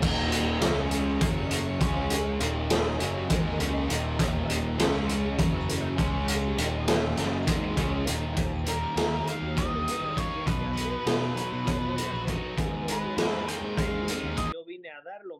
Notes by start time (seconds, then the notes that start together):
0.00 D#1 D#2 A#2 D#3 A#3 D#4 G4 A#4, kick, crash
0.32 closed hi-hat
0.60 C#2 C#3 G#3 C#4 G#4 C#5, snare, closed hi-hat
0.91 closed hi-hat
1.20 F#1 F#2 C#3 F#3 F#4, kick, closed hi-hat
1.51 closed hi-hat
1.79 C#2 C#3 G#3 C#4 G#4, kick, closed hi-hat
2.10 closed hi-hat
2.39 D#1 D#2 A#2 D#3 A#3 D#4 G4 A#4, closed hi-hat
2.70 snare, closed hi-hat
2.99 F#1 F#2 C#3 F#3, closed hi-hat
3.28 G#1 G#2 D#3 G#3, kick, closed hi-hat
3.58 C#2 C#3 G#3 C#4, closed hi-hat
3.88 D#1 D#2 A#2 D#3, closed hi-hat
4.18 D#1 D#2 A#2 D#3, kick, closed hi-hat
4.50 closed hi-hat
4.76 C#2 C#3 G#3 C#4 G#4 C#5, snare, closed hi-hat
5.09 closed hi-hat
5.36 F#1 F#2 C#3 F#3 C#4 F#4 C#5, kick, closed hi-hat
5.69 closed hi-hat
5.96 C#2 C#3 G#3 C#4 G#4 C#5, kick, closed hi-hat
6.28 closed hi-hat
6.56 D#1 D#2 A#2 D#3 A#3 D#4 G4 A#4, closed hi-hat
6.88 snare, closed hi-hat
7.16 F#1 F#2 C#3 F#3, snare, closed hi-hat
7.45 G#1 G#2 D#3 G#3, kick, closed hi-hat
7.76 C#2 C#3 G#3 C#4, kick, closed hi-hat
8.05 D#1 D#2 A#2 D#3, closed hi-hat
8.36 D#1 D#2, kick, closed hi-hat
8.64 G3, closed hi-hat
8.69 A#4
8.94 D#2 A#3, snare, closed hi-hat
9.25 D#3 F5, closed hi-hat
9.41 D#2
9.55 G3 D#5, kick, closed hi-hat
9.85 D#4, closed hi-hat
10.02 G#1
10.15 A#3 C#5, kick, closed hi-hat
10.45 B1 B2 B4, kick, closed hi-hat
10.75 B3, closed hi-hat
11.05 B2 D#4, snare, closed hi-hat
11.35 F#3, closed hi-hat
11.52 B2
11.66 B3, kick, closed hi-hat
11.96 F#4, closed hi-hat
12.12 A#1
12.27 D#4, kick, closed hi-hat
12.57 G#1 G#2, kick, closed hi-hat
12.87 G#3, closed hi-hat
12.91 B4
13.16 G#2 A#3, snare, closed hi-hat
13.47 D#3 G5, closed hi-hat
13.61 G#2
13.77 G#3 F5, kick, closed hi-hat
14.08 D#4, closed hi-hat
14.23 D#2
14.36 A#3 D#5, kick, closed hi-hat